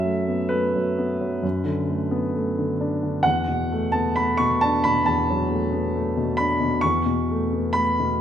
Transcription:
Already playing: F#2 F#3 E5
0.04 A3
0.28 B3
0.49 A3 B4
0.75 F#3
0.98 B3
1.21 F#3
1.43 F#2
1.64 D3
1.88 A3
2.11 B3
2.35 A3
2.58 D3
2.81 D4
3.03 D3
3.23 E2 F#5
3.48 B2
3.72 A3
3.92 B3 A5
4.16 A3 B5
4.37 B2 C#6
4.61 D4 A5
4.84 B2 B5
5.06 E2 A5
5.30 F#3
5.51 A3
5.73 B3
5.96 A3
6.17 B2
6.37 D4 B5
6.60 B2
6.81 E2 C#6
7.06 B2
7.31 A3
7.53 B3
7.73 A3 B5
8.00 B2

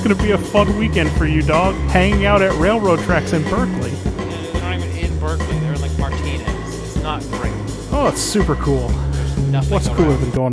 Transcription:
Already playing: F#2
0.08 closed hi-hat
0.19 F#2, kick, cross-stick, closed hi-hat
0.44 closed hi-hat
0.57 D#2, cross-stick, closed hi-hat
0.68 kick, closed hi-hat
0.81 D#2
0.93 closed hi-hat
1.05 cross-stick, closed hi-hat
1.16 C#2, kick, closed hi-hat
1.41 closed hi-hat
1.53 G#1, cross-stick, closed hi-hat
1.64 kick, closed hi-hat
1.78 C#2
1.88 closed hi-hat
2.01 closed hi-hat
2.12 C#2, kick, cross-stick, closed hi-hat
2.37 closed hi-hat
2.49 A#1, cross-stick, closed hi-hat
2.61 A#2, kick, closed hi-hat
2.84 G#2, closed hi-hat
2.98 cross-stick, closed hi-hat
3.09 F#2, kick, crash
3.33 closed hi-hat
3.46 cross-stick, closed hi-hat
3.57 F#3, kick, closed hi-hat
3.81 F#2, closed hi-hat
3.95 closed hi-hat
4.06 kick, closed hi-hat
4.19 cross-stick
4.30 closed hi-hat
4.43 closed hi-hat
4.54 F2, kick, cross-stick, closed hi-hat
4.79 closed hi-hat
4.92 closed hi-hat
5.03 D#2, kick, closed hi-hat
5.27 closed hi-hat
5.40 cross-stick, closed hi-hat
5.51 D#3, kick, closed hi-hat
5.75 D#2, closed hi-hat
5.88 closed hi-hat
5.99 kick, closed hi-hat
6.12 cross-stick
6.23 closed hi-hat
6.36 closed hi-hat
6.47 A1, kick, cross-stick, closed hi-hat
6.71 closed hi-hat
6.85 closed hi-hat
6.96 G#1, kick, closed hi-hat
7.20 closed hi-hat
7.33 cross-stick, closed hi-hat
7.43 G#2, kick, closed hi-hat
7.67 G#1, closed hi-hat
7.81 closed hi-hat
7.92 kick, closed hi-hat
8.05 cross-stick
8.16 closed hi-hat
8.29 closed hi-hat
8.40 B1, kick, cross-stick, closed hi-hat
8.64 closed hi-hat
8.77 closed hi-hat
8.88 C#2, kick, closed hi-hat
9.13 closed hi-hat
9.26 closed hi-hat
9.37 C#3, kick, closed hi-hat
9.61 C#2, closed hi-hat
9.74 closed hi-hat
9.85 kick, closed hi-hat
9.98 cross-stick
10.09 closed hi-hat
10.22 closed hi-hat
10.33 closed hi-hat

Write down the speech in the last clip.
going to be a fun weekend for you, dog. Hanging out at railroad tracks in Berkeley. Yeah, dude, they're not even in Berkeley. They're in like Martinez. It's not great. Oh, it's super cool. There's nothing. What's cooler than it. going